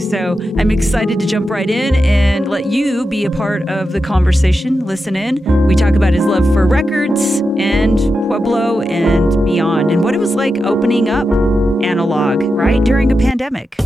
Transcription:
Already playing: C#3 F#3 G#3 A3 B3 F#4 G#4 A4 B4
0.55 E1 E3 E4
1.00 G#3 G#4
1.89 C#2 C4 C5
2.34 C#4 C#5
3.24 D#3 F3 C5
3.96 C#2
4.14 C#2
5.46 C#2 G#3 C#4 D#4 F4 C5
6.17 G#3 C#4 D#4 F4 C5
6.38 C2
7.08 G#3 C#4 D#4 F4 C#5
7.70 F1 G#3 C#4 D#4 F4 A#4
8.15 C5 G#5
8.44 G#4 F5
8.86 F4 C#5
9.03 F#1 G#3 C#4 F4 F#4 A#4
9.75 G#3 C#4 F4 F#4 A#4
10.66 G#3 C#4 F4 F#4 A#4
11.12 F#1
11.28 F#1 G#3 C#4 F4 F#4 A#4
12.17 G#3 C#4 F4 F#4 A#4
12.62 A1 A3 C#4 E4 G#4 B4

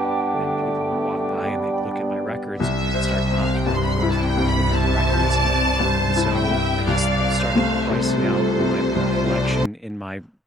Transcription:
Already playing: G2 B3 D4 G4 D5 G5
0.04 D5
0.33 D3 A3
0.62 D5
0.90 B3
1.19 D4
1.46 G3 B3
1.76 D5
2.02 B3
2.32 D5
2.60 C2 C3 E5
2.94 C5
3.31 C4
3.39 F5
3.55 G5
3.65 G2 A5
3.74 C6
3.82 B5
3.90 C6
4.00 E4 B5
4.10 A5
4.19 G5
4.38 G2
4.47 B5
4.73 C4 E5 A5
5.10 C5
5.28 D5
5.44 C4
5.80 G2 C5
6.16 E4
6.34 E5 G5
6.51 G2
6.85 C2 C3 D5 F5
7.21 D5
7.40 C5
7.56 A3
7.90 C3 A4 C5
8.23 F4
8.59 C3
8.95 C2 F4
9.30 D5
9.46 A4

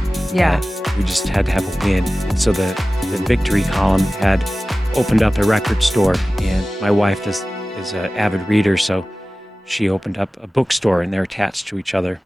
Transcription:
Already playing: F#1 F#4 B4 C#5 E5 A5
0.05 cabasa
0.14 open hi-hat, cabasa
0.28 closed hi-hat, cabasa
0.38 kick, closed hi-hat, cabasa
0.62 open hi-hat, cabasa
0.76 closed hi-hat, cabasa
0.86 kick, clap, closed hi-hat, cabasa
1.01 cabasa
1.10 open hi-hat, cabasa
1.24 F#1, closed hi-hat, cabasa
1.34 F#1, kick, closed hi-hat, cabasa
1.49 cabasa
1.58 F#2, open hi-hat, cabasa
1.72 E1, closed hi-hat, cabasa
1.82 kick, clap, closed hi-hat, cabasa
1.97 cabasa
2.06 F#1, open hi-hat, cabasa
2.20 closed hi-hat, cabasa
2.30 F#1 B4, kick, closed hi-hat, cabasa
2.54 open hi-hat, cabasa
2.68 closed hi-hat, cabasa
2.78 kick, clap, closed hi-hat, cabasa
2.93 cabasa
3.02 F#2, open hi-hat, cabasa
3.16 closed hi-hat, cabasa
3.26 F#1, kick, closed hi-hat, cabasa
3.41 cabasa
3.50 E1, open hi-hat, cabasa
3.64 closed hi-hat, cabasa
3.74 F#1, kick, clap, closed hi-hat, cabasa
3.89 cabasa
3.98 open hi-hat, cabasa
4.12 closed hi-hat, cabasa
4.22 kick, closed hi-hat, cabasa
4.46 open hi-hat, cabasa
4.60 closed hi-hat, cabasa
4.70 kick, clap, closed hi-hat, cabasa
4.85 cabasa
4.94 open hi-hat, cabasa
5.08 F#1, closed hi-hat, cabasa
5.18 F#1, kick, closed hi-hat, cabasa
5.33 cabasa
5.42 open hi-hat, cabasa
5.56 closed hi-hat, cabasa
5.66 kick, clap, closed hi-hat, cabasa
5.81 cabasa
5.90 open hi-hat, cabasa
6.04 F#1, closed hi-hat, cabasa
6.14 F#1 F#4 C#5 A5, kick, snare
6.23 B4
6.30 E5
6.36 F#1 A5, kick, crash

